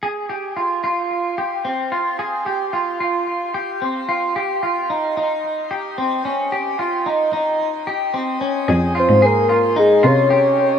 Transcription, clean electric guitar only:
\new Staff \with { instrumentName = "Clean electric guitar" } { \time 4/4 \key f \minor \tempo 4 = 111 aes'8 g'8 f'8 f'4 g'8 c'8 f'8 | aes'8 g'8 f'8 f'4 g'8 c'8 f'8 | g'8 f'8 ees'8 ees'4 g'8 c'8 des'8 | g'8 f'8 ees'8 ees'4 g'8 c'8 des'8 |
aes'8 f'8 aes'8 f'8 ees'8 f'8 g'4 | }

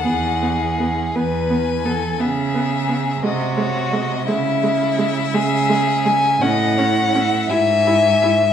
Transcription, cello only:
\new Staff \with { instrumentName = "Cello" } { \clef bass \time 6/8 \key e \major \tempo 4. = 56 e,4. e,4. | cis4. bis,4. | cis4. cis4. | a,4. gis,4. | }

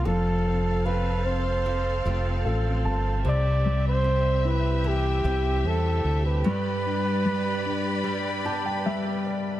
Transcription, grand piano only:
\new Staff \with { instrumentName = "Grand piano" } { \time 4/4 \key c \major \tempo 4 = 75 << { r2. a'8 a''8 | r1 | r2 r8 a''16 g''16 e''8 d''8 | } \\ { f8 c'8 f'8 c'4. f'4 | c8 g8 c'8 e'4. c'4 | g8 d'8 g8 d'4. g4 | } >> }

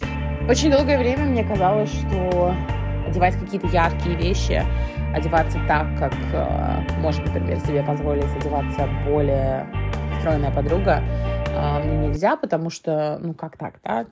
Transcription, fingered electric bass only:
\new Staff \with { instrumentName = "Fingered electric bass" } { \clef bass \time 4/4 \key d \minor \tempo 4 = 79 d,8 d,8 e,8 f,8 d8 d,8 d,8 g,,8 | g,,8 r16 g,,16 d,8 bes,,4 d,8 g,,8 d,8 | d,8 d,8 e,8 f,8 d8 d,8 d,8 g,,8 | g,,8 r16 g,,16 d,8 bes,,4. d,8 g,,8 | }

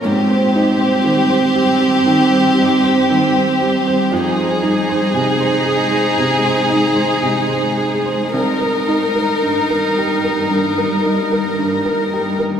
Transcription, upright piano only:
\new Staff \with { instrumentName = "Upright piano" } { \time 4/4 \key f \minor \tempo 4 = 58 aes,16 c''16 ees'16 c''16 ees16 c''16 g'16 c''16 ees16 c''16 ees'16 c''16 ees16 c''16 g'16 c''16 | f,16 c''16 ees'16 c''16 c16 c''16 aes'16 c''16 c16 c''16 ees'16 c''16 c16 c''16 aes'16 c''16 | c,16 bes'16 ees'16 bes'16 g,16 bes'16 g'16 bes'16 g,16 bes'16 ees'16 bes'16 g,16 bes'16 g'16 bes'16 | }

